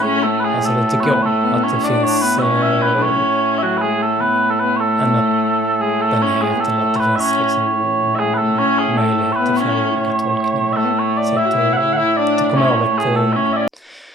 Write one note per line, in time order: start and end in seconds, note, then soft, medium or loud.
0.00 13.68 A2 medium
0.00 13.68 A3 medium
0.00 0.23 C#5 medium
0.05 0.26 C#4 medium
0.23 0.62 A3 medium
0.23 0.40 A4 medium
0.40 0.44 B4 medium
0.44 0.65 G#4 medium
0.63 1.00 A3 medium
0.63 1.00 A4 medium
1.00 1.21 B3 medium
1.00 1.22 B4 medium
1.00 1.04 C#5 medium
1.22 1.45 A3 medium
1.22 1.64 A4 medium
1.22 1.26 C#5 medium
1.43 1.65 B3 medium
1.63 1.84 C#4 medium
1.63 1.85 C#5 medium
1.83 2.24 D4 medium
1.83 2.03 D5 medium
2.03 2.21 C#5 medium
2.21 2.43 B3 medium
2.21 2.39 B4 medium
2.39 2.95 C#4 medium
2.39 2.62 C#5 medium
2.39 2.42 E5 medium
2.62 2.82 E5 medium
2.82 3.02 B4 medium
2.96 3.06 D4 soft
3.02 3.64 C#4 medium
3.02 3.58 C#5 medium
3.58 3.63 E5 medium
3.63 3.83 F#3 medium
3.63 3.77 F#4 medium
3.77 4.02 G#4 medium
3.77 3.81 B4 medium
3.83 4.03 G#3 medium
4.02 4.22 A3 medium
4.02 4.21 A4 medium
4.21 4.51 B3 medium
4.21 4.50 B4 medium
4.50 4.56 A3 medium
4.50 4.59 A4 medium
4.59 4.80 B3 medium
4.59 4.76 B4 medium
4.76 4.80 C#5 medium
4.80 5.77 A3 medium
4.80 5.81 A4 medium
5.81 6.04 G#3 medium
5.81 6.01 G#4 medium
6.01 6.22 A3 medium
6.01 6.22 A4 medium
6.21 6.44 C#4 medium
6.21 6.41 C#5 medium
6.41 6.57 G#3 medium
6.41 6.60 G#4 medium
6.55 6.61 B3 medium
6.60 7.19 A3 medium
6.60 6.96 A4 medium
6.96 7.16 B4 medium
6.96 7.00 C#5 medium
7.16 7.20 E5 medium
7.20 7.62 C#4 medium
7.20 8.15 C#5 medium
8.15 8.34 G#4 medium
8.15 8.19 E5 medium
8.19 8.37 G#3 medium
8.34 8.59 A4 medium
8.34 8.38 B4 medium
8.38 8.57 A3 medium
8.59 8.96 C#4 medium
8.59 8.78 C#5 medium
8.78 8.97 G#4 medium
8.97 9.35 A3 medium
8.97 9.32 A4 medium
9.32 9.57 B4 medium
9.32 9.36 C#5 medium
9.39 9.62 B3 medium
9.57 10.04 C#4 medium
9.57 10.73 C#5 medium
10.73 10.85 A3 medium
10.73 10.99 A4 medium
10.73 10.77 E5 medium
10.84 10.93 B3 medium
10.91 11.40 A3 medium
10.99 11.17 C#5 medium
11.17 11.37 D5 medium
11.37 11.47 E4 medium
11.37 11.73 E5 loud
11.45 11.55 F#4 medium
11.53 11.78 E4 medium
11.73 11.93 E5 medium
11.73 11.77 F#5 medium
11.79 11.96 E4 medium
11.93 11.97 F#5 medium
11.97 12.16 E4 medium
11.97 12.17 E5 medium
12.17 12.55 D4 medium
12.17 12.57 D5 medium
12.56 12.78 C#4 medium
12.56 12.98 C#5 loud
12.76 13.15 A3 medium
12.98 13.16 G#4 medium
13.16 13.38 A3 medium
13.16 13.33 A4 medium
13.33 13.68 C#4 medium
13.33 13.53 C#5 medium
13.33 13.36 E5 medium
13.53 13.68 D5 medium
13.53 13.56 E5 medium